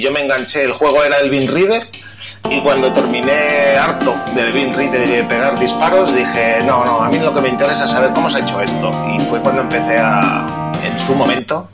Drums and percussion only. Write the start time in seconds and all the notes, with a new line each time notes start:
0.38 closed hi-hat
0.90 closed hi-hat
1.41 closed hi-hat
1.93 closed hi-hat
2.45 kick, closed hi-hat
2.71 closed hi-hat
2.97 snare, closed hi-hat
3.23 kick, closed hi-hat
3.49 closed hi-hat
3.75 kick, closed hi-hat
4.01 snare, closed hi-hat
4.27 kick, closed hi-hat
4.54 closed hi-hat
4.79 closed hi-hat
5.05 snare, closed hi-hat
5.31 kick, closed hi-hat
5.57 kick, closed hi-hat
5.83 closed hi-hat
6.08 snare, closed hi-hat
6.34 kick, closed hi-hat
6.61 closed hi-hat
6.86 closed hi-hat
7.12 snare, closed hi-hat
7.38 kick, closed hi-hat
7.64 closed hi-hat
7.90 kick, closed hi-hat
8.16 snare, closed hi-hat
8.42 closed hi-hat
8.67 kick, closed hi-hat
8.93 closed hi-hat
9.19 snare, closed hi-hat
9.45 kick, closed hi-hat
9.71 kick, closed hi-hat
9.97 closed hi-hat
10.22 snare, closed hi-hat
10.48 kick, closed hi-hat
10.74 kick, crash
11.00 closed hi-hat
11.25 snare, closed hi-hat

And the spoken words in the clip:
yo me enganché, el juego era el Bean Reader. Y cuando terminé harto del Bean Reader de pegar disparos, dije, no, no, a mí lo que me interesa es saber cómo se ha hecho esto. Y fue cuando empecé a, en su momento,